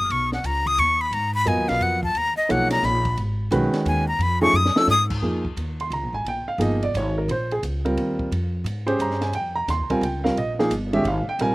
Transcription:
0.00 D#6
0.10 B1 C#6, ride
0.32 F#5, snare
0.43 C#2 A#5, hi-hat pedal, ride
0.66 D#6, kick
0.78 D#2 C#6, ride
1.01 B5
1.11 G#2 A#5, ride
1.34 B5
1.46 F#2 F#3 B3 F4 A#4 D#5 G#5, hi-hat pedal, ride
1.57 D#2
1.68 B1 F5, snare, ride
1.80 F2 F#5, ride
2.03 A5, kick
2.14 D#2 A#5, ride
2.37 D#5, muted upright bass stroke
2.49 B1 F3 A#3 D#4 G#4 C#5 F#5, hi-hat pedal, ride
2.70 A#5, snare, ride
2.83 A#1 B5, snare, hi-hat pedal
3.05 kick, ride
3.17 G#1, ride
3.51 B1 D#3 G#3 C#4 F#4 B4, hi-hat pedal, ride
3.73 muted upright bass stroke, snare, ride
3.85 D#2 G#5, ride
4.08 A#5
4.19 F2 B5, ride
4.41 F3 A3 C#4 D#4 G#4 C#6
4.53 F#2 D#6, hi-hat pedal
4.66 snare
4.76 F3 A3 C#4 D#4 A4 E6, muted upright bass stroke, snare
4.87 G#2 D#6, snare, hi-hat pedal
5.10 kick, crash
5.22 F2 F3 A#3 D#4 G#4
5.45 kick
5.57 D#2, hi-hat pedal, ride
5.80 C6, ride
5.90 C#2 A#5, ride
6.03 A#1
6.13 G#1 G#5
6.25 A#1 G5, ride
6.47 F5, muted upright bass stroke
6.58 G1 F3 A#3 D#4 G#4 D#5, hi-hat pedal, ride
6.83 D5, ride
6.94 G#1 C#5, hi-hat pedal, ride
7.18 A#4
7.28 A#1 C5, ride
7.51 G#4, ride
7.63 C#2, hi-hat pedal, ride
7.85 G3 C4 F4 A#4, ride
7.97 D#2, ride
8.19 kick
8.31 F2, ride
8.64 G#2, hi-hat pedal, ride
8.87 C#4 G4 G#4 C5, ride
8.99 G2 A#5, hi-hat pedal, ride
9.10 snare
9.21 G#5, snare, ride
9.33 F2 G5, ride
9.55 A#5
9.68 D#2 C6, snare, hi-hat pedal, ride
9.79 C#2
9.90 A#1 G3 C4 F4 A#4 G#5, kick, ride
10.01 C#2 G5, ride
10.24 G3 C4 F4 A#4 F5, snare
10.36 A#1 D#5, ride
10.59 F3 A#3 D#4 G#4, snare
10.70 G1, hi-hat pedal, ride
10.93 D#3 G#3 C#4 G4 E5, ride
11.04 G#1 F5, ride
11.26 G5, muted upright bass stroke
11.39 A#1 G3 C4 F4 A#4 G#5, ride

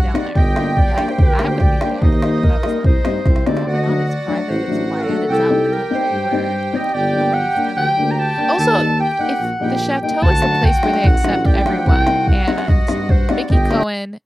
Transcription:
Already playing: G2 F#4
0.14 G3 C4 D#4 D5, snare
0.35 G1 G4 D#5, kick, snare
0.56 G3 A#3 D4, snare
0.66 snare
0.77 D5, kick
0.98 G3 A#3 D4, snare
1.08 C5, snare
1.18 D2 A#4, kick
1.39 D2 G3 A#3 D4, snare
1.51 C5
1.60 D5, kick, snare
1.81 G3 A#3 D4 D5, snare
1.91 D4 C5
2.02 D#2 D#4, kick
2.12 snare
2.22 G3 A#3 D#4, snare
2.43 A#4, kick
2.63 G3 A#3 D#4, snare
2.84 C2 D#4 C5, kick
3.05 G2 G3 C4 D#4, snare
3.25 C2 C4, kick, snare
3.36 snare
3.46 D2 G3 C4 D#4 D5, snare
3.57 snare
3.67 D2 F#4 D#5
3.87 F#3 A3 D4
4.09 D5
4.28 F#3 A3 D4
4.49 A1 C5
4.68 A1 F#3 A3 D4
4.91 A4
5.09 F#3 A3 D4
5.29 C2 G4 A4
5.49 G3 C4 D#4
5.73 A#4
5.90 G3 C4 D#4
5.95 C5
6.12 G2
6.31 G2 G3 C4 D#4
6.73 G3 C4 D#4 D#5
6.93 G1 G4 D5
7.14 G3 A#3 D4
7.33 F#5
7.55 G3 A#3 D4
7.76 D2 G5
7.97 D2 G3 A#3 D4
8.11 A#5
8.19 A5
8.37 G3 A#3 D4
8.58 D#2 A4 A5
8.78 G3 A#3 D#4
8.99 G4 G5
9.19 G3 A#3 D#4 F#5
9.40 A#1 F#4
9.60 A#1 G3 A#3 D#4 G4
10.02 G3 A#3 D#4 G5
10.22 D2 F#4 A5, kick
10.32 snare
10.42 F#3 A3 D4, snare
10.62 G5, kick, snare
10.83 F#3 A3 D4, snare
10.93 snare
11.04 A1 F#5, kick, snare
11.15 snare
11.24 A1 F#3 A3 D4, snare
11.45 G4 D5, kick
11.65 F#3 A3 D4 F#5, snare
11.86 C2 F#4 G5, kick
12.07 G3 C4 D#4, snare
12.27 F#5, kick
12.47 G3 C4 D#4, snare
12.58 snare
12.68 G2 D#5, kick
12.88 G2 G3 C4 D#4, snare
13.09 C5, kick
13.29 G3 C4 D#4 D5, snare
13.50 G1 G4 D#5, kick
13.69 G3 A#3 D4, snare

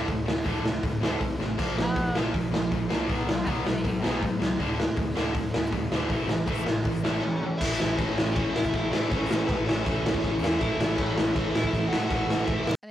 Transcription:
0.07 D1 D2 A2, kick, open hi-hat
0.26 D1 D2 A2, snare
0.44 D1 D2 A2 D3, kick, open hi-hat
0.63 D1 D2 A2, snare
0.83 D1 D2 A2, kick, open hi-hat
1.00 D1 D2 A2 D3, snare
1.20 B1 D2 A2, kick, open hi-hat
1.39 A1 D2 A2, snare
1.58 A#1 A#2 F3 A#3, kick, open hi-hat, crash
1.77 A#2 F3, snare
1.96 A#1 A#2 F3, kick, open hi-hat
2.14 A#1 A#2 F3 A#3, snare
2.34 A#1 A#2 F3, kick, open hi-hat
2.52 A#1 A#2 F3, snare
2.72 A#1 A#2 F3, kick, open hi-hat
2.89 C2 A#2 F3 A#3, snare
3.08 B1 B2 F#3 B3, kick, open hi-hat
3.27 B1 B2 F#3, snare
3.46 B1 B2 F#3 B3, kick, open hi-hat
3.65 B1 B2 F#3, snare
3.84 B1 B2 F#3, kick, open hi-hat
4.02 B1 B2 F#3 B3, snare
4.21 A2 B2 F#3, kick, open hi-hat
4.39 C#2 B2 F#3, snare
4.59 D1 D2 A2 D3, kick, open hi-hat
4.79 D2 A2, snare
4.96 D1 D2 A2, kick, open hi-hat
5.15 D1 D2 A2 D3, snare
5.34 D1 D2 A2, kick, open hi-hat
5.54 D1 D2 A2, snare
5.72 D1 D2 A2, kick, open hi-hat
5.91 D1 D2 A2 D3, snare
6.10 A1 A2 E3 A3, kick, open hi-hat
6.27 A1 A2 E3, snare
6.47 A1 A2 E3 A3, kick, open hi-hat
6.66 A1 A2 E3, snare
6.85 A1 A2 E3, kick, open hi-hat
7.03 A1 A2 E3 A3, snare
7.22 A2 E3 C#4 C#5
7.43 A2 E3
7.58 A1 A2 E4 E5, kick, crash
7.63 E3 A3
7.79 A1, snare
7.97 A1 C#4 C#5, kick, crash
8.18 A1, snare
8.35 A1 A2 E3 A3 C#4 C#5, kick, crash
8.53 A1 E4 E5, snare
8.65 kick
8.73 A1, kick, crash
8.92 A2 E3 A3 D4 D5, snare
9.10 A1 A2 E3 A3 C#4 C#5, kick, crash
9.29 A1, snare
9.46 A1 B3 B4, kick, crash
9.66 A1 C#4 C#5, snare
9.84 A1 A2 E3 A3, kick, crash
10.04 A1, snare
10.14 kick
10.20 C#4 C#5
10.24 A1, kick, crash
10.41 E2 A2 E3 A3, snare
10.58 A1 A2 E3 E4 E5, kick, crash
10.63 A3
10.79 A1, snare
10.96 A1 C#4 C#5, kick, crash
11.14 A1, snare
11.33 A1 A2 E3 A3 C#4 C#5, kick, crash
11.51 A1 E4 E5
11.55 snare
11.64 kick
11.73 A1, kick, crash
11.89 A2 A3 F#4 F#5
11.93 A2 E3, snare
12.05 A2 F#5
12.10 A1 E3 A3 F#4, kick, crash
12.27 A1, snare
12.45 A1 E5, kick, crash
12.49 E4
12.63 A1 E5
12.67 E4, snare

